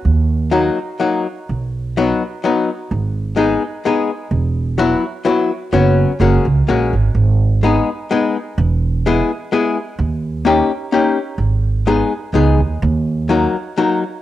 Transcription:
<<
  \new Staff \with { instrumentName = "Hollow-body jazz guitar" } { \time 3/4 \key gis \minor \tempo 4 = 127 r4 <fis ais dis' fis'>8 r8 <fis ais dis' fis'>8 r8 | r4 <fis b dis' fis'>8 r8 <fis b dis' fis'>8 r8 | r4 <gis b dis' gis'>8 r8 <gis b dis' gis'>8 r8 | r4 <fis b e' fis'>8 r8 <fis b e' fis'>8 r8 |
<fis b cis' fis'>4 <gis ais cis' fis'>8 r8 <gis ais cis' fis'>8 r8 | r4 <gis b dis' gis'>8 r8 <gis b dis' gis'>8 r8 | r4 <gis b e' gis'>8 r8 <gis b e' gis'>8 r8 | r4 <ais cis' dis' g'>8 r8 <ais cis' dis' g'>8 r8 |
r4 <gis b dis' gis'>8 r8 <gis b dis' gis'>8 r8 | r4 <fis ais dis' fis'>8 r8 <fis ais dis' fis'>8 r8 | }
  \new Staff \with { instrumentName = "Upright bass" } { \clef bass \time 3/4 \key gis \minor dis,2 r4 | b,,2 r4 | gis,,2 r4 | e,,2 r4 |
fis,,4 fis,,8 cis,8 ais,,8 gis,,8 | gis,,2 r4 | e,,2 r4 | dis,2 r4 |
gis,,2 cis,8 dis,8 | dis,2 r4 | }
>>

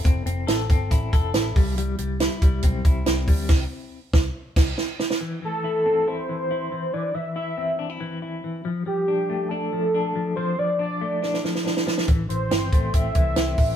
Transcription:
<<
  \new Staff \with { instrumentName = "Soft synth lead" } { \time 4/4 \key a \minor \tempo 4 = 140 r1 | r1 | r1 | r8 a'4. c''2 |
d''8 e''8 e''4. r4. | r8 g'4. a'2 | c''8 d''8 d''4. r4. | r8 c''4. e''2 | }
  \new Staff \with { instrumentName = "Clean electric guitar" } { \time 4/4 \key a \minor <c' e' a'>8 c'8 a'8 c'8 e'8 a'8 e'8 g8 | g8 g8 e'8 g8 c'8 e'8 c'8 g8 | r1 | e8 e8 e'8 c'8 e'8 e8 e'8 e8 |
e8 e8 e'8 c'8 d'16 e'16 e8 e'8 e8 | f8 f8 d'8 a8 d'8 f8 d'8 f8 | f8 f8 d'8 a8 d'8 f8 d'8 f8 | e8 e8 c'8 a8 c'8 e8 c'8 e8 | }
  \new Staff \with { instrumentName = "Fingered electric bass" } { \clef bass \time 4/4 \key a \minor f,,8 f,,8 a,,8 g,,8 a,,8 f,,8 a,,8 c,8~ | c,8 c,8. r16 c,8 b,,8 c,8 c,8 d,8 | c,8 r4 c,8 r8 c,8 r4 | r1 |
r1 | r1 | r1 | a,,8 a,,8 g,,8 a,,8 a,,8 c,8 c,8 a,,8 | }
  \new DrumStaff \with { instrumentName = "Drums" } \drummode { \time 4/4 <hh bd>8 hh8 <hh sn>8 <hh bd>8 <hh bd>8 <hh bd>8 <hh sn>8 <hho bd>8 | hh8 hh8 <hh sn>8 <hh bd>8 <hh bd>8 <hh bd>8 <hh sn>8 <hho bd>8 | <cymc bd sn>4 r8 <bd sn>8 r8 <cymc bd sn>8 sn8 sn16 sn16 | r4 r4 r4 r4 |
r4 r4 r4 r4 | r4 r4 r4 r4 | r4 r4 sn16 sn16 sn16 sn16 sn16 sn16 sn16 sn16 | <hh bd>8 hh8 <hh sn>8 <hh bd>8 <hh bd>8 <hh bd>8 <hh sn>8 <hho bd>8 | }
>>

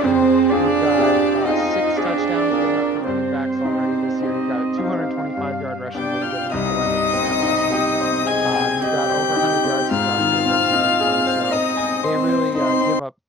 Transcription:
<<
  \new Staff \with { instrumentName = "Violin" } { \time 3/4 \key c \minor \tempo 4 = 55 c''8 d''4 ees''8 d''4 | c''2 r8 d'''16 f'''16 | ees'''4. aes'''8 g'''4 | f'''4. ees'''8 c'''8 c'''8 | }
  \new Staff \with { instrumentName = "Violin" } { \time 3/4 \key c \minor c''8 d''4 ees''8 d''4 | c''2 r8 d''16 f''16 | ees''4. aes''8 g''4 | f''4. ees''8 c''8 c''8 | }
  \new Staff \with { instrumentName = "Viola" } { \time 3/4 \key c \minor aes'4 g'8 f'8 aes'8 bes'8 | c''4 ees''8 f''4 g''8 | c'2. | c'2. | }
  \new Staff \with { instrumentName = "Grand piano" } { \time 3/4 \key c \minor f,8 <c' f' aes'>8 <c' f' aes'>8 <c' f' aes'>8 <c' f' aes'>8 <c' f' aes'>8 | g,8 <c' ees' g'>8 <c' ees' g'>8 <c' ees' g'>8 g,8 <b d' g'>8 | c,16 g,16 c'16 ees'16 g'16 c''16 ees''16 g''16 ees''16 c''16 ees'16 c'16 | aes,16 ees16 c'16 ees'16 aes'16 c''16 ees''16 aes''16 ees''16 c''16 ees'16 c'16 | }
  \new Staff \with { instrumentName = "Cello" } { \time 3/4 \key c \minor c'8 d'4 ees'8 d'4 | c'2 r8 d'16 f'16 | ees'4. aes'8 g'4 | f'4. ees'8 c'8 c'8 | }
>>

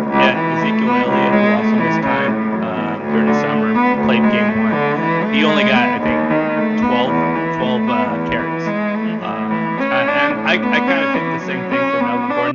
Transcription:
\new Staff \with { instrumentName = "Cello" } { \clef bass \time 3/4 \key a \major \tempo 4 = 58 cis,16 e16 a16 b16 cis,16 gis16 a16 e16 cis16 a,16 fis,16 e,16 | d,16 d16 a16 b16 d,16 gis16 a16 d16 e16 a16 gis16 b16 | dis,16 dis16 a16 b16 e,16 e16 a16 b16 e,16 e16 gis16 a16 | a,16 e16 cis'16 d'16 a,16 b16 cis'16 e16 fis16 cis'16 b16 d'16 | }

